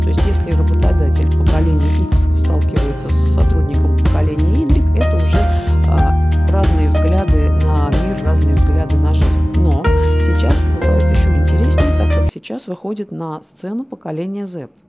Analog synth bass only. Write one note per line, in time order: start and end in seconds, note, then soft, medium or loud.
0.00 0.42 D#2 medium
0.51 2.03 D#2 medium
2.12 2.68 D#2 medium
3.09 3.65 D#2 medium
3.73 4.05 D#2 medium
4.06 4.27 F2 loud
4.37 4.59 D#2 medium
4.70 5.58 D#2 medium
5.67 7.19 D#2 loud
7.28 7.84 D#2 medium
8.25 8.81 D#2 loud
8.89 9.45 D#2 medium
9.54 9.75 D#2 loud
9.86 10.75 D#2 medium
10.83 12.29 D#2 loud